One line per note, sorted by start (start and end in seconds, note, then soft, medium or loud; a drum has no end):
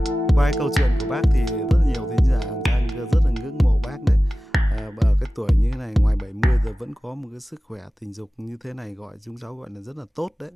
0.00 3.13 E4 medium
0.00 3.13 A4 medium
0.00 3.13 F#5 medium
0.06 closed hi-hat medium
0.29 kick loud
0.53 closed hi-hat medium
0.76 finger snap medium
0.76 kick loud
1.00 closed hi-hat medium
1.24 kick loud
1.47 closed hi-hat medium
1.71 kick loud
1.95 closed hi-hat medium
2.18 kick loud
2.42 closed hi-hat medium
2.65 finger snap medium
2.65 kick loud
2.89 closed hi-hat medium
3.13 kick loud
3.36 closed hi-hat medium
3.60 kick loud
3.84 closed hi-hat medium
4.07 kick loud
4.31 closed hi-hat medium
4.54 finger snap loud
4.54 kick loud
4.78 closed hi-hat medium
5.02 kick loud
5.25 closed hi-hat medium
5.49 kick loud
5.73 closed hi-hat medium
5.96 kick loud
6.20 closed hi-hat medium
6.43 finger snap loud
6.43 kick loud
6.67 closed hi-hat medium